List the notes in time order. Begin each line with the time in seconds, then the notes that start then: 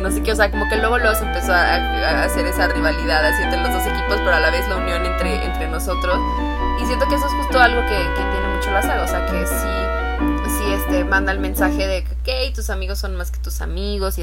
Already playing: D5
0.05 B1 B2 F#3 A3 D4 F#4
0.30 F#3 A3 D4 F#4
0.52 F#3 A3 D4 F#4 A5
0.73 E2 E3 B3 E4 G4 A4
0.77 F#5
0.99 E3 B3 E4 G4 E5
1.20 E3 B3 E4 G4
1.25 G5
1.42 E2 E3 B3 E4 G4 G5
1.66 E3 B3 E4 G4
1.87 E3 B3 E4 G4
2.08 B1 B2 F#3 B3 D4 F#4 B4 D5
2.32 F#3 B3 D4 F#4
2.53 B2 F#3 B3 D4 F#4 D5
2.74 B1 B2 F#3 B3 D4 F#4
2.99 F#3 B3 D4 F#4
3.19 F#3 B3 D4 F#4 A5
3.41 E2 E3 B3 E4 G4 B4 G5
3.65 E3 B3 E4 G4 F#5
3.86 E3 B3 E4 G4 G5
4.07 E2 E3 B3 E4 G4 G5
4.33 E3 B3 E4 G4
4.52 E3 B3 E4 G4
4.74 F#2 C#3 F#3 A#3 C#4 F#4 C#5 E5
4.99 F#3 A#3 C#4 F#4
5.21 F#3 A#3 C#4 F#4 F#5
5.43 F#2 C#3 F#3 A#3 C#4 F#4
5.68 F#3 A#3 C#4 F#4
5.90 F#3 A#3 C#4 F#4 C#6
6.10 B1 B2 F#3 B3 D4 F#4 D5 B5
6.37 F#3 B3 D4 F#4 A5
6.59 B2 F#3 B3 D4 F#4 B5
6.80 B1 B2 F#3 B3 D4 F#4 B5
7.05 F#3 B3 D4 F#4
7.28 F#3 B3 D4 F#4 D5
7.49 C#2 C#3 E3 C#4 E4 G4 B4 G5
7.73 E3 C#4 E4 G4
7.95 C#3 E3 C#4 E4 G4 C#5
8.16 C#2 C#3 E3 C#4 E4 G4
8.41 E3 C#4 E4 G4
8.61 E3 C#4 E4 G4 G5
8.82 F#2 C#3 E3 A#3 C#4 F#4 A#4 F#5
9.07 E3 A#3 C#4 F#4 E5
9.29 E3 F#3 A#3 C#4 F#4 D5
9.50 F#2 C#3 E3 A#3 C#4 F#4 E5
9.76 E3 A#3 C#4 F#4
9.97 E3 A#3 C#4 F#4 F#5
10.18 B1 B2 F#3 B3 D4 F#4 B4 D5
10.43 F#3 B3 D4 F#4
10.64 B2 F#3 B3 D4 F#4
10.86 B1 B2 F#3 B3 D4 F#4
11.12 F#3 B3 D4 F#4
11.35 F#3 B3 D4 F#4
11.56 B1 B2 F#3 B3 D4 F#4 D5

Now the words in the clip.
no sé qué, o sea, como que luego, luego se empezó a, hacer esa rivalidad así entre los dos equipos, pero a la vez la unión entre, entre nosotros. Y siento que eso es justo algo que, que tiene mucho la saga, o sea, que sí sí este manda el mensaje de que tus amigos son más que tus amigos y